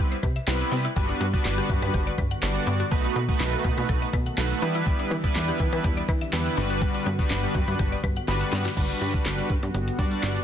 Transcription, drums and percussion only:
0.12 closed hi-hat medium
0.23 kick loud
0.23 closed hi-hat medium
0.36 closed hi-hat medium
0.48 snare medium
0.48 clap loud
0.48 closed hi-hat medium
0.61 closed hi-hat medium
0.72 open hi-hat medium
0.85 closed hi-hat medium
0.96 kick loud
0.96 closed hi-hat medium
1.09 closed hi-hat medium
1.21 closed hi-hat medium
1.34 kick loud
1.34 closed hi-hat medium
1.45 snare loud
1.45 clap loud
1.45 closed hi-hat loud
1.58 closed hi-hat medium
1.69 kick medium
1.69 closed hi-hat medium
1.82 closed hi-hat medium
1.94 kick loud
1.94 closed hi-hat medium
2.07 closed hi-hat medium
2.18 kick medium
2.18 closed hi-hat medium
2.31 closed hi-hat medium
2.43 snare loud
2.43 clap loud
2.43 closed hi-hat medium
2.56 closed hi-hat medium
2.67 closed hi-hat medium
2.80 closed hi-hat medium
2.91 kick loud
2.91 closed hi-hat medium
3.04 closed hi-hat medium
3.16 closed hi-hat medium
3.29 kick loud
3.29 closed hi-hat medium
3.40 snare loud
3.40 clap loud
3.40 closed hi-hat loud
3.53 closed hi-hat medium
3.64 kick loud
3.64 closed hi-hat medium
3.77 closed hi-hat medium
3.89 kick loud
3.89 closed hi-hat medium
4.02 closed hi-hat medium
4.13 kick medium
4.13 closed hi-hat medium
4.26 closed hi-hat medium
4.38 snare medium
4.38 clap loud
4.38 closed hi-hat medium
4.51 closed hi-hat medium
4.62 closed hi-hat medium
4.75 closed hi-hat medium
4.87 kick loud
4.87 closed hi-hat medium
4.99 closed hi-hat medium
5.11 closed hi-hat medium
5.24 kick loud
5.24 closed hi-hat medium
5.35 snare loud
5.35 clap loud
5.35 closed hi-hat loud
5.48 closed hi-hat medium
5.59 kick medium
5.59 closed hi-hat medium
5.73 closed hi-hat medium
5.84 kick loud
5.84 closed hi-hat medium
5.97 closed hi-hat medium
6.08 kick medium
6.08 closed hi-hat medium
6.21 closed hi-hat medium
6.33 snare loud
6.33 clap loud
6.33 closed hi-hat medium
6.46 closed hi-hat medium
6.57 closed hi-hat medium
6.70 closed hi-hat medium
6.82 kick loud
6.82 closed hi-hat medium
6.94 closed hi-hat medium
7.06 closed hi-hat medium
7.19 kick loud
7.19 closed hi-hat medium
7.30 snare loud
7.30 clap loud
7.30 closed hi-hat loud
7.43 closed hi-hat medium
7.55 kick medium
7.55 closed hi-hat medium
7.68 closed hi-hat medium
7.79 kick loud
7.79 closed hi-hat loud
7.92 closed hi-hat medium
8.04 kick medium
8.04 closed hi-hat medium
8.16 closed hi-hat medium
8.28 snare medium
8.28 closed hi-hat medium
8.41 closed hi-hat medium
8.52 snare medium
8.52 open hi-hat medium
8.65 snare loud
8.65 closed hi-hat medium
8.77 kick loud
8.77 closed hi-hat medium
8.77 crash medium
8.89 closed hi-hat soft
9.01 closed hi-hat medium
9.14 kick medium
9.14 closed hi-hat soft
9.26 snare loud
9.26 clap loud
9.26 closed hi-hat loud
9.38 closed hi-hat medium
9.50 kick medium
9.50 closed hi-hat medium
9.63 closed hi-hat medium
9.74 closed hi-hat medium
9.88 closed hi-hat medium
9.99 kick medium
9.99 closed hi-hat medium
10.12 closed hi-hat medium
10.23 snare medium
10.23 clap loud
10.23 closed hi-hat medium
10.36 closed hi-hat medium

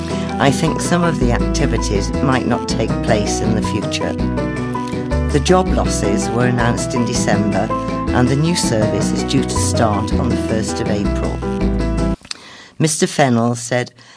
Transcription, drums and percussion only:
0.10 high bongo medium
0.10 high conga soft
0.10 long guiro medium
0.10 maracas medium
0.28 high bongo soft
0.28 high conga soft
0.28 claves medium
0.28 maracas soft
0.47 high bongo medium
0.47 high conga medium
0.47 short guiro medium
0.47 maracas soft
0.65 short guiro medium
0.65 maracas medium
0.83 high bongo medium
0.83 high conga soft
0.83 long guiro medium
0.83 maracas medium
1.02 high bongo soft
1.02 high conga soft
1.02 claves medium
1.02 maracas soft
1.21 high bongo soft
1.21 low bongo medium
1.21 high conga medium
1.21 short guiro medium
1.21 maracas soft
1.39 high bongo soft
1.39 high conga medium
1.39 short guiro medium
1.39 maracas medium
1.58 high bongo medium
1.58 high conga soft
1.58 long guiro medium
1.58 claves medium
1.58 maracas medium
1.77 high bongo soft
1.77 high conga soft
1.77 maracas soft
1.95 high bongo medium
1.95 high conga medium
1.95 short guiro medium
1.95 claves medium
1.95 maracas soft
2.13 short guiro medium
2.13 maracas medium
2.32 high bongo medium
2.32 high conga soft
2.32 long guiro medium
2.32 maracas medium
2.51 high conga soft
2.51 maracas soft
2.70 high bongo soft
2.70 low bongo medium
2.70 high conga medium
2.70 short guiro medium
2.70 claves medium
2.70 maracas soft
2.88 high bongo soft
2.88 high conga medium
2.88 short guiro medium
2.88 maracas medium
3.07 high bongo medium
3.07 long guiro medium
3.07 maracas medium
3.26 high bongo soft
3.26 high conga soft
3.26 claves medium
3.26 maracas soft
3.44 high bongo medium
3.44 high conga medium
3.44 short guiro medium
3.44 maracas soft
3.63 short guiro medium
3.63 maracas medium
3.81 high bongo medium
3.81 high conga soft
3.81 long guiro medium
3.81 maracas medium
4.01 high bongo soft
4.01 high conga soft
4.01 claves medium
4.01 maracas soft
4.18 high bongo soft
4.18 low bongo medium
4.18 high conga medium
4.18 short guiro medium
4.18 maracas soft
4.37 high bongo soft
4.37 high conga medium
4.37 short guiro medium
4.37 maracas medium
4.55 high bongo medium
4.55 high conga soft
4.55 long guiro medium
4.55 claves medium
4.55 maracas medium
4.75 high bongo soft
4.75 high conga soft
4.75 maracas soft
4.92 high bongo medium
4.92 high conga medium
4.92 short guiro medium
4.92 claves medium
4.92 maracas soft
5.10 high conga soft
5.10 short guiro medium
5.10 maracas medium
5.29 high bongo medium
5.29 high conga soft
5.29 long guiro medium
5.29 maracas medium
5.48 high bongo soft
5.48 high conga soft
5.48 maracas soft
5.66 high bongo soft
5.66 low bongo medium
5.66 high conga medium
5.66 short guiro medium
5.66 claves medium
5.66 maracas soft
5.85 high bongo soft
5.85 high conga medium
5.85 short guiro medium
5.85 maracas medium
6.03 high bongo medium
6.03 high conga soft
6.03 long guiro medium
6.03 maracas medium
6.22 high bongo soft
6.22 high conga soft
6.22 claves medium
6.22 maracas soft
6.40 high bongo medium
6.40 high conga medium
6.40 short guiro medium
6.40 maracas soft
6.58 short guiro medium
6.58 maracas medium
6.77 high bongo medium
6.77 high conga soft
6.77 long guiro medium
6.77 maracas medium
6.96 high bongo soft
6.96 high conga soft
6.96 claves medium
6.96 maracas soft
7.14 high bongo soft
7.14 low bongo medium
7.14 high conga medium
7.14 short guiro medium
7.14 maracas soft
7.33 high bongo soft
7.33 high conga medium
7.33 short guiro medium
7.33 maracas medium
7.51 high bongo medium
7.51 high conga soft
7.51 long guiro medium
7.51 claves medium
7.51 maracas medium
7.70 high bongo soft
7.70 high conga soft
7.70 maracas soft
7.88 high bongo medium
7.88 high conga loud
7.88 short guiro medium
7.88 claves medium
7.88 maracas soft
8.07 high conga soft
8.07 short guiro medium
8.07 maracas medium
8.25 high bongo medium
8.25 high conga soft
8.25 long guiro medium
8.25 maracas medium
8.45 high bongo soft
8.45 high conga soft
8.45 maracas soft
8.63 high bongo soft
8.63 low bongo medium
8.63 high conga medium
8.63 short guiro medium
8.63 claves medium
8.63 maracas soft
8.81 high bongo soft
8.81 high conga medium
8.81 short guiro medium
8.81 maracas medium
9.00 high bongo medium
9.00 high conga soft
9.00 long guiro medium
9.00 maracas medium
9.19 high bongo soft
9.19 high conga soft
9.19 claves medium
9.19 maracas soft
9.37 high bongo medium
9.37 high conga loud
9.37 short guiro medium
9.37 maracas soft
9.50 high bongo medium
9.56 short guiro medium
9.56 maracas medium
9.63 high bongo medium
9.74 high conga soft
9.74 long guiro medium
9.74 maracas medium
9.92 high conga soft
9.92 claves medium
9.92 maracas soft
9.99 low bongo medium
10.11 low bongo medium
10.11 high conga medium
10.11 short guiro medium
10.11 maracas soft
10.24 low bongo medium
10.30 high conga medium
10.30 short guiro medium
10.30 maracas medium
10.37 low bongo medium
10.48 high bongo medium
10.48 high conga soft
10.48 long guiro medium
10.48 claves medium
10.48 maracas medium
10.68 high conga soft
10.68 maracas soft
10.86 high bongo medium
10.86 high conga loud
10.86 short guiro medium
10.86 claves medium
10.86 maracas soft
11.04 short guiro medium
11.04 maracas medium
11.23 high bongo medium
11.23 high conga soft
11.23 long guiro medium
11.23 maracas medium
11.42 high conga soft
11.42 maracas soft
11.60 high bongo medium
11.60 low bongo medium
11.60 high conga medium
11.60 short guiro medium
11.60 claves medium
11.60 maracas soft
11.79 short guiro medium
11.79 maracas medium
11.97 high bongo medium
11.97 high conga soft
11.97 long guiro medium
11.97 maracas medium

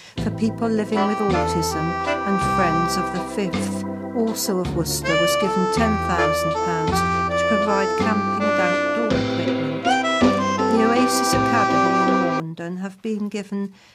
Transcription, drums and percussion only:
0.17 kick medium
0.17 closed hi-hat medium
0.93 closed hi-hat soft
1.30 cross-stick medium
1.30 closed hi-hat medium
2.04 closed hi-hat soft
2.41 kick medium
2.41 closed hi-hat medium
3.15 closed hi-hat soft
3.53 cross-stick medium
3.53 closed hi-hat medium
4.27 closed hi-hat soft
4.65 kick medium
4.65 closed hi-hat medium
5.40 closed hi-hat soft
5.76 cross-stick medium
5.76 closed hi-hat medium
6.51 closed hi-hat soft
6.87 kick medium
6.87 closed hi-hat medium
7.62 closed hi-hat soft
7.99 cross-stick medium
7.99 closed hi-hat medium
8.74 closed hi-hat soft
9.10 kick loud
9.10 crash medium
9.48 ride medium
9.85 ride medium
10.21 snare loud
10.21 ride medium
10.59 ride soft
10.96 snare soft
10.96 ride medium
11.33 kick loud
11.33 ride medium
11.70 ride medium
12.08 ride medium

